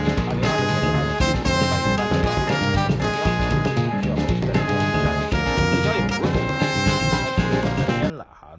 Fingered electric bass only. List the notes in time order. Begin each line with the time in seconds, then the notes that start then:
Already playing: D2
0.18 A#1
0.58 G2
0.82 D2
1.20 D2
1.46 F2
1.85 A#1
2.11 F2
2.23 A#1
2.48 muted fingered electric bass stroke
2.61 G2
2.87 A#1
3.25 A#1
3.77 A#2
4.03 D2
4.29 A#1
4.68 G2
4.94 D2
5.32 D2
5.58 F2
5.97 A#1
6.24 F2
6.35 A#1
6.61 muted fingered electric bass stroke
6.76 G2
7.01 A#1
7.37 A#1
7.88 A#2